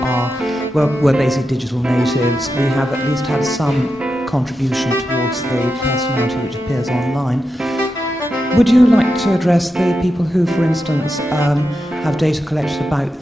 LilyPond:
<<
  \new Staff \with { instrumentName = "Clean electric guitar" } { \time 4/4 \key c \major \tempo 4 = 167 r4 <c' f' a'>8 r4. <c' f' c''>8 r8 | r4 <c' e' g'>8 r4. <c' e' g'>8 r8 | r4 <c' f' a'>8 r4. <c' f' b'>8 r8 | r4 <c' e' g'>8 r4. <c' e' g'>8 r8 |
r4 <c' f' a'>8 r4. <c' f' a'>8 r8 | r4 <c' e' g'>8 r4. <c' e' g'>8 r8 | r4 <c' f' a'>8 r4. <c' f' a'>8 r8 | r4 <c' e' g'>8 r4. <c' e' a'>8 r8 |
r4 <c' f' a'>8 r4. <c' f' a'>8 r8 | }
  \new Staff \with { instrumentName = "Saxophone section" } { \time 4/4 \key c \major c'4 a8 a8 a4. r8 | r4 r16. a'32 g'8 \tuplet 3/2 { e'4 d'8~ d'8 c'4 } | c'4 a8 a8 a4. r8 | r4. g'8 \tuplet 3/2 { e'4 d'8~ d'8 c'4 } |
c'4 a8 a8 a4. r8 | r4. g'8 \tuplet 3/2 { e'4 d'8 } c'8 c'8 | c'2. r4 | r4 g8 c'8 c'8 d'4 c'8 |
f2 r2 | }
>>